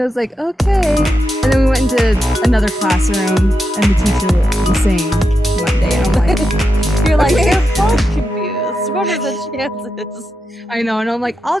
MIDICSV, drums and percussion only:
0, 0, Header, 1, 2, 480
1, 0, Start_track
1, 0, Key_signature, 5, "minor"
1, 0, Tempo, 461538
1, 622, Time_signature, 4, 2, 24, 8
1, 12016, End_track
2, 0, Start_track
2, 0, Title_t, "Drums"
2, 623, Note_on_c, 9, 36, 119
2, 623, Note_on_c, 9, 42, 68
2, 627, Note_on_c, 9, 82, 44
2, 727, Note_off_c, 9, 36, 0
2, 727, Note_off_c, 9, 42, 0
2, 731, Note_off_c, 9, 82, 0
2, 770, Note_on_c, 9, 82, 23
2, 862, Note_on_c, 9, 26, 64
2, 862, Note_on_c, 9, 46, 107
2, 866, Note_off_c, 9, 82, 0
2, 866, Note_on_c, 9, 82, 80
2, 966, Note_off_c, 9, 26, 0
2, 966, Note_off_c, 9, 46, 0
2, 970, Note_off_c, 9, 82, 0
2, 1005, Note_on_c, 9, 42, 53
2, 1009, Note_on_c, 9, 82, 33
2, 1102, Note_off_c, 9, 42, 0
2, 1102, Note_on_c, 9, 42, 66
2, 1103, Note_on_c, 9, 36, 122
2, 1104, Note_on_c, 9, 39, 114
2, 1106, Note_off_c, 9, 82, 0
2, 1106, Note_on_c, 9, 82, 42
2, 1206, Note_off_c, 9, 42, 0
2, 1207, Note_off_c, 9, 36, 0
2, 1208, Note_off_c, 9, 39, 0
2, 1210, Note_off_c, 9, 82, 0
2, 1250, Note_on_c, 9, 82, 22
2, 1342, Note_on_c, 9, 46, 90
2, 1346, Note_off_c, 9, 82, 0
2, 1346, Note_on_c, 9, 82, 77
2, 1446, Note_off_c, 9, 46, 0
2, 1450, Note_off_c, 9, 82, 0
2, 1486, Note_on_c, 9, 42, 54
2, 1490, Note_on_c, 9, 82, 35
2, 1582, Note_off_c, 9, 42, 0
2, 1582, Note_on_c, 9, 42, 69
2, 1583, Note_on_c, 9, 36, 124
2, 1586, Note_off_c, 9, 82, 0
2, 1586, Note_on_c, 9, 82, 45
2, 1686, Note_off_c, 9, 42, 0
2, 1687, Note_off_c, 9, 36, 0
2, 1690, Note_off_c, 9, 82, 0
2, 1730, Note_on_c, 9, 82, 23
2, 1823, Note_on_c, 9, 46, 107
2, 1827, Note_off_c, 9, 82, 0
2, 1827, Note_on_c, 9, 82, 77
2, 1927, Note_off_c, 9, 46, 0
2, 1931, Note_off_c, 9, 82, 0
2, 1967, Note_on_c, 9, 42, 54
2, 1971, Note_on_c, 9, 82, 33
2, 2063, Note_off_c, 9, 42, 0
2, 2063, Note_on_c, 9, 36, 126
2, 2063, Note_on_c, 9, 42, 70
2, 2066, Note_on_c, 9, 39, 123
2, 2067, Note_off_c, 9, 82, 0
2, 2067, Note_on_c, 9, 82, 45
2, 2167, Note_off_c, 9, 36, 0
2, 2167, Note_off_c, 9, 42, 0
2, 2170, Note_off_c, 9, 39, 0
2, 2171, Note_off_c, 9, 82, 0
2, 2211, Note_on_c, 9, 82, 22
2, 2303, Note_on_c, 9, 46, 86
2, 2307, Note_off_c, 9, 82, 0
2, 2307, Note_on_c, 9, 82, 78
2, 2407, Note_off_c, 9, 46, 0
2, 2411, Note_off_c, 9, 82, 0
2, 2447, Note_on_c, 9, 42, 56
2, 2451, Note_on_c, 9, 82, 33
2, 2543, Note_off_c, 9, 42, 0
2, 2543, Note_on_c, 9, 36, 124
2, 2543, Note_on_c, 9, 42, 66
2, 2547, Note_off_c, 9, 82, 0
2, 2547, Note_on_c, 9, 82, 43
2, 2647, Note_off_c, 9, 36, 0
2, 2647, Note_off_c, 9, 42, 0
2, 2651, Note_off_c, 9, 82, 0
2, 2691, Note_on_c, 9, 82, 21
2, 2783, Note_on_c, 9, 26, 62
2, 2783, Note_on_c, 9, 46, 105
2, 2787, Note_off_c, 9, 82, 0
2, 2787, Note_on_c, 9, 82, 76
2, 2887, Note_off_c, 9, 26, 0
2, 2887, Note_off_c, 9, 46, 0
2, 2891, Note_off_c, 9, 82, 0
2, 2927, Note_on_c, 9, 42, 53
2, 2930, Note_on_c, 9, 82, 30
2, 3023, Note_off_c, 9, 42, 0
2, 3023, Note_on_c, 9, 36, 125
2, 3023, Note_on_c, 9, 42, 65
2, 3026, Note_on_c, 9, 39, 119
2, 3027, Note_off_c, 9, 82, 0
2, 3027, Note_on_c, 9, 82, 44
2, 3127, Note_off_c, 9, 36, 0
2, 3127, Note_off_c, 9, 42, 0
2, 3130, Note_off_c, 9, 39, 0
2, 3131, Note_off_c, 9, 82, 0
2, 3171, Note_on_c, 9, 82, 21
2, 3263, Note_on_c, 9, 46, 100
2, 3267, Note_off_c, 9, 82, 0
2, 3267, Note_on_c, 9, 82, 76
2, 3367, Note_off_c, 9, 46, 0
2, 3371, Note_off_c, 9, 82, 0
2, 3407, Note_on_c, 9, 42, 54
2, 3410, Note_on_c, 9, 82, 33
2, 3503, Note_off_c, 9, 42, 0
2, 3503, Note_on_c, 9, 36, 127
2, 3503, Note_on_c, 9, 42, 64
2, 3507, Note_off_c, 9, 82, 0
2, 3507, Note_on_c, 9, 82, 43
2, 3607, Note_off_c, 9, 36, 0
2, 3607, Note_off_c, 9, 42, 0
2, 3611, Note_off_c, 9, 82, 0
2, 3651, Note_on_c, 9, 82, 22
2, 3742, Note_on_c, 9, 46, 117
2, 3746, Note_off_c, 9, 82, 0
2, 3746, Note_on_c, 9, 82, 80
2, 3846, Note_off_c, 9, 46, 0
2, 3850, Note_off_c, 9, 82, 0
2, 3886, Note_on_c, 9, 42, 53
2, 3890, Note_on_c, 9, 82, 31
2, 3983, Note_off_c, 9, 42, 0
2, 3983, Note_on_c, 9, 36, 127
2, 3983, Note_on_c, 9, 42, 68
2, 3985, Note_on_c, 9, 39, 127
2, 3987, Note_off_c, 9, 82, 0
2, 3987, Note_on_c, 9, 82, 44
2, 4087, Note_off_c, 9, 36, 0
2, 4087, Note_off_c, 9, 42, 0
2, 4089, Note_off_c, 9, 39, 0
2, 4091, Note_off_c, 9, 82, 0
2, 4130, Note_on_c, 9, 82, 22
2, 4222, Note_on_c, 9, 46, 92
2, 4226, Note_off_c, 9, 82, 0
2, 4226, Note_on_c, 9, 82, 78
2, 4326, Note_off_c, 9, 46, 0
2, 4330, Note_off_c, 9, 82, 0
2, 4366, Note_on_c, 9, 42, 54
2, 4370, Note_on_c, 9, 82, 33
2, 4462, Note_off_c, 9, 42, 0
2, 4462, Note_on_c, 9, 42, 66
2, 4463, Note_on_c, 9, 36, 127
2, 4466, Note_off_c, 9, 82, 0
2, 4466, Note_on_c, 9, 82, 42
2, 4566, Note_off_c, 9, 42, 0
2, 4567, Note_off_c, 9, 36, 0
2, 4570, Note_off_c, 9, 82, 0
2, 4610, Note_on_c, 9, 82, 22
2, 4701, Note_on_c, 9, 26, 66
2, 4701, Note_on_c, 9, 46, 113
2, 4705, Note_off_c, 9, 82, 0
2, 4705, Note_on_c, 9, 82, 74
2, 4805, Note_off_c, 9, 26, 0
2, 4805, Note_off_c, 9, 46, 0
2, 4809, Note_off_c, 9, 82, 0
2, 4846, Note_on_c, 9, 42, 49
2, 4850, Note_on_c, 9, 82, 31
2, 4943, Note_off_c, 9, 42, 0
2, 4943, Note_on_c, 9, 36, 126
2, 4943, Note_on_c, 9, 42, 63
2, 4945, Note_on_c, 9, 39, 120
2, 4947, Note_off_c, 9, 82, 0
2, 4947, Note_on_c, 9, 82, 43
2, 5047, Note_off_c, 9, 36, 0
2, 5047, Note_off_c, 9, 42, 0
2, 5049, Note_off_c, 9, 39, 0
2, 5051, Note_off_c, 9, 82, 0
2, 5091, Note_on_c, 9, 82, 21
2, 5183, Note_on_c, 9, 46, 102
2, 5187, Note_off_c, 9, 82, 0
2, 5187, Note_on_c, 9, 82, 79
2, 5287, Note_off_c, 9, 46, 0
2, 5291, Note_off_c, 9, 82, 0
2, 5328, Note_on_c, 9, 42, 53
2, 5331, Note_on_c, 9, 82, 34
2, 5423, Note_on_c, 9, 36, 127
2, 5424, Note_off_c, 9, 42, 0
2, 5424, Note_on_c, 9, 42, 62
2, 5428, Note_off_c, 9, 82, 0
2, 5428, Note_on_c, 9, 82, 41
2, 5527, Note_off_c, 9, 36, 0
2, 5528, Note_off_c, 9, 42, 0
2, 5532, Note_off_c, 9, 82, 0
2, 5572, Note_on_c, 9, 82, 22
2, 5665, Note_on_c, 9, 46, 115
2, 5669, Note_off_c, 9, 82, 0
2, 5669, Note_on_c, 9, 82, 79
2, 5769, Note_off_c, 9, 46, 0
2, 5773, Note_off_c, 9, 82, 0
2, 5807, Note_on_c, 9, 42, 48
2, 5811, Note_on_c, 9, 82, 31
2, 5903, Note_on_c, 9, 36, 127
2, 5904, Note_off_c, 9, 42, 0
2, 5904, Note_on_c, 9, 42, 66
2, 5906, Note_on_c, 9, 39, 123
2, 5908, Note_off_c, 9, 82, 0
2, 5908, Note_on_c, 9, 82, 44
2, 6007, Note_off_c, 9, 36, 0
2, 6008, Note_off_c, 9, 42, 0
2, 6010, Note_off_c, 9, 39, 0
2, 6012, Note_off_c, 9, 82, 0
2, 6052, Note_on_c, 9, 82, 22
2, 6144, Note_on_c, 9, 46, 95
2, 6148, Note_off_c, 9, 82, 0
2, 6148, Note_on_c, 9, 82, 73
2, 6248, Note_off_c, 9, 46, 0
2, 6252, Note_off_c, 9, 82, 0
2, 6288, Note_on_c, 9, 42, 52
2, 6291, Note_on_c, 9, 82, 32
2, 6383, Note_on_c, 9, 36, 127
2, 6384, Note_off_c, 9, 42, 0
2, 6384, Note_on_c, 9, 42, 62
2, 6388, Note_off_c, 9, 82, 0
2, 6388, Note_on_c, 9, 82, 43
2, 6487, Note_off_c, 9, 36, 0
2, 6488, Note_off_c, 9, 42, 0
2, 6492, Note_off_c, 9, 82, 0
2, 6531, Note_on_c, 9, 82, 21
2, 6624, Note_on_c, 9, 26, 66
2, 6624, Note_on_c, 9, 46, 110
2, 6628, Note_off_c, 9, 82, 0
2, 6628, Note_on_c, 9, 82, 73
2, 6728, Note_off_c, 9, 26, 0
2, 6728, Note_off_c, 9, 46, 0
2, 6732, Note_off_c, 9, 82, 0
2, 6768, Note_on_c, 9, 26, 60
2, 6768, Note_on_c, 9, 42, 50
2, 6772, Note_on_c, 9, 82, 32
2, 6863, Note_on_c, 9, 36, 121
2, 6864, Note_off_c, 9, 42, 0
2, 6864, Note_on_c, 9, 42, 61
2, 6866, Note_on_c, 9, 39, 113
2, 6868, Note_off_c, 9, 82, 0
2, 6868, Note_on_c, 9, 82, 42
2, 6872, Note_off_c, 9, 26, 0
2, 6967, Note_off_c, 9, 36, 0
2, 6968, Note_off_c, 9, 42, 0
2, 6970, Note_off_c, 9, 39, 0
2, 6972, Note_off_c, 9, 82, 0
2, 7011, Note_on_c, 9, 82, 23
2, 7103, Note_on_c, 9, 46, 96
2, 7107, Note_off_c, 9, 82, 0
2, 7107, Note_on_c, 9, 82, 81
2, 7207, Note_off_c, 9, 46, 0
2, 7211, Note_off_c, 9, 82, 0
2, 7246, Note_on_c, 9, 42, 52
2, 7250, Note_on_c, 9, 82, 32
2, 7343, Note_off_c, 9, 42, 0
2, 7343, Note_on_c, 9, 36, 127
2, 7343, Note_on_c, 9, 42, 64
2, 7346, Note_off_c, 9, 82, 0
2, 7346, Note_on_c, 9, 82, 45
2, 7447, Note_off_c, 9, 36, 0
2, 7447, Note_off_c, 9, 42, 0
2, 7450, Note_off_c, 9, 82, 0
2, 7491, Note_on_c, 9, 82, 23
2, 7583, Note_on_c, 9, 46, 115
2, 7587, Note_off_c, 9, 82, 0
2, 7587, Note_on_c, 9, 82, 81
2, 7687, Note_off_c, 9, 46, 0
2, 7691, Note_off_c, 9, 82, 0
2, 7726, Note_on_c, 9, 42, 48
2, 7730, Note_on_c, 9, 82, 32
2, 7823, Note_on_c, 9, 36, 127
2, 7824, Note_off_c, 9, 42, 0
2, 7824, Note_on_c, 9, 42, 62
2, 7826, Note_on_c, 9, 39, 124
2, 7827, Note_off_c, 9, 82, 0
2, 7827, Note_on_c, 9, 82, 45
2, 7927, Note_off_c, 9, 36, 0
2, 7928, Note_off_c, 9, 42, 0
2, 7930, Note_off_c, 9, 39, 0
2, 7931, Note_off_c, 9, 82, 0
2, 7971, Note_on_c, 9, 82, 22
2, 8063, Note_on_c, 9, 46, 94
2, 8067, Note_off_c, 9, 82, 0
2, 8067, Note_on_c, 9, 82, 75
2, 8167, Note_off_c, 9, 46, 0
2, 8171, Note_off_c, 9, 82, 0
2, 8207, Note_on_c, 9, 42, 49
2, 8211, Note_on_c, 9, 82, 33
2, 8303, Note_on_c, 9, 36, 104
2, 8303, Note_on_c, 9, 38, 109
2, 8303, Note_on_c, 9, 39, 91
2, 8311, Note_off_c, 9, 42, 0
2, 8315, Note_off_c, 9, 82, 0
2, 8407, Note_off_c, 9, 36, 0
2, 8407, Note_off_c, 9, 38, 0
2, 8407, Note_off_c, 9, 39, 0
2, 12016, End_track
0, 0, End_of_file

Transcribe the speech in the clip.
was like, okay. And then we went into another classroom and the teacher wa- was saying Monday. And I'm like, You're like, Okay. they're both confused. What are the chances? I know. And I'm like, I'll